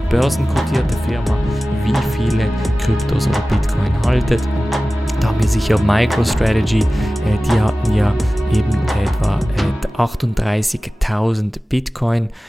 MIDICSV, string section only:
0, 0, Header, 1, 2, 480
1, 0, Start_track
1, 0, Key_signature, 4, "minor"
1, 0, Tempo, 346821
1, 1748, Time_signature, 4, 2, 24, 8
1, 15661, End_track
2, 0, Start_track
2, 0, Title_t, "String section"
2, 0, Program_c, 0, 48
2, 0, Note_on_c, 0, 49, 77
2, 0, Note_on_c, 0, 56, 70
2, 0, Note_on_c, 0, 63, 69
2, 0, Note_on_c, 0, 64, 83
2, 1737, Note_off_c, 0, 64, 0
2, 1750, Note_on_c, 0, 68, 85
2, 5579, Note_off_c, 0, 68, 0
2, 5587, Note_on_c, 0, 64, 86
2, 9417, Note_off_c, 0, 64, 0
2, 9417, Note_on_c, 0, 66, 86
2, 13211, Note_off_c, 0, 56, 0
2, 13212, Note_off_c, 0, 49, 0
2, 13212, Note_off_c, 0, 63, 0
2, 13252, Note_off_c, 0, 66, 0
2, 13269, Note_on_c, 0, 56, 64
2, 13270, Note_on_c, 0, 64, 80
2, 13271, Note_on_c, 0, 49, 72
2, 13271, Note_on_c, 0, 63, 64
2, 13492, Note_off_c, 0, 49, 0
2, 13492, Note_off_c, 0, 56, 0
2, 13492, Note_off_c, 0, 63, 0
2, 13492, Note_off_c, 0, 64, 0
2, 15661, End_track
0, 0, End_of_file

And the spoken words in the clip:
Börsen kotierte Firma wie viele Kryptos oder Bitcoin haltet da haben wir sicher MicroStrategy, äh, die hatten ja eben etwa äh, 38.000 Bitcoin,